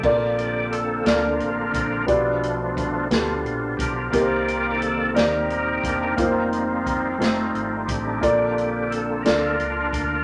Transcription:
Already playing: G4 D5
0.03 A#1 A#2 D3 F3 A#3 C4 D4 F4 A4 D5, kick, crash
0.38 closed hi-hat
0.71 A4, closed hi-hat
1.05 D2 A#3 D4 F4 A4 A#4 D5, snare, closed hi-hat
1.40 A1, closed hi-hat
1.74 A#1 A#4, kick, closed hi-hat
2.07 B1 B2 F3 G3 B3 F4 G4 D5, kick, closed hi-hat
2.11 A3 D4
2.43 closed hi-hat
2.77 kick, closed hi-hat
3.10 D2 B3 D4 F4 G4 A4, snare, closed hi-hat
3.44 A#1, closed hi-hat
3.77 B1 F4 G4 A#4, kick, closed hi-hat
4.11 C2 C3 D#3 A#3 C4 D#4 G4 A#4 D5, kick, closed hi-hat
4.21 C5
4.48 closed hi-hat
4.78 A4
4.82 closed hi-hat
5.14 D#2 A#3 D#4 G4 A#4 D5, snare, closed hi-hat
5.50 D#1, closed hi-hat
5.82 E1 D#3 A#3 D4 A#4, kick, closed hi-hat
6.17 F1 F3 G3 A#3 C4 D#4 F4 C5, kick, closed hi-hat
6.53 closed hi-hat
6.86 kick, closed hi-hat
7.19 F1 D#3 G3 A3 D#4 F4 C5, snare, closed hi-hat
7.23 C4 D#4
7.55 G#1, closed hi-hat
7.86 A1 G4, kick, closed hi-hat
7.90 D4
8.20 A#1 A#2 D3 A#3 D4 F4 A4 D5, kick, closed hi-hat
8.26 A#3 C4
8.58 closed hi-hat
8.90 A4, closed hi-hat
9.23 D2 D3 A#3 C4 D4 F4 A4 A#4 D5, snare, closed hi-hat
9.60 C#2, closed hi-hat
9.89 A#4
9.93 D2, kick, closed hi-hat

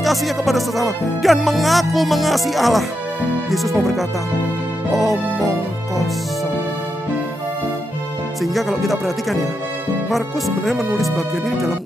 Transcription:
Already playing: A2 E3 A3 E4 C5 D5 F5
0.15 C4 C5 E5
0.44 A2 E3 A3 C4 E4 A4 B4 D5
0.71 A4 C5 A5
0.92 F5 A5
0.99 A2 E3 A3 C4 E4 E5 G#5
1.26 A2 E5 A5
1.53 A2 E3 A3 C4 E4
1.81 E3 B4 G#5 B5
2.08 E2 B2 E3 G#3 B3 E4 E5 G#5
2.35 G#4 B4 F5
2.63 E2 B2 E3 G#3 B3 E4 C5 E5
2.90 B4 D5 B5
3.19 E2 B2 E3 G#3 B3 E4
3.45 E3 B4
3.51 G#4
3.74 E2 B2 E3 G#3 B3 E4
4.01 A2 A3 C5
4.06 A4
4.30 A2 E3 A3 C4 E4
4.57 C4
4.84 A2 E3 A3 C4 E4 A4 E5
4.88 C5
5.06 G#5 B5
5.13 E5 A5
5.40 A2 E3 A3 C4 E4 F5
5.45 D5
5.62 B4 D5
5.67 A2 A4 C5
5.95 A2 E3 A3 C4 E4
6.23 D3 D4 A4 D5 F5
6.52 D3 A3 D4 F4
6.80 F4
7.06 D3 A3 D4 F4 C5 D5 E5
7.35 F5 A5
7.39 D5
7.61 D3 A3 D4 F4
7.91 D3 A4 C5
8.18 D3 A3 D4 F4
8.46 C#3 C#4 G4 A4 B4 C#5
8.75 C#3 E3 G3 A3 C#4 A4
9.03 G4
9.31 C#3 E3 G3 C#4 A4 C#5 E5
9.58 C#5 E5 A5
9.87 C#3 E3 G3 C#4 A4 C#5 E5
10.07 B4 D5
10.13 C#3 A4 C#5
10.41 C#3 E3 G3 A3 C#4 A4
10.67 B2 B3 F#4 D#5
10.71 B4
10.96 B2 D#3 F#3 B3 D#4 F#4
11.23 B3
11.52 B2 F#3 B3 D#4 F#4 D#5 F#5

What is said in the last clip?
kasihnya kepada sesama dan mengaku mengasihi Allah. Yesus mau berkata, omong kosong. Sehingga kalau kita perhatikan ya, Markus sebenarnya menulis bagian ini dalam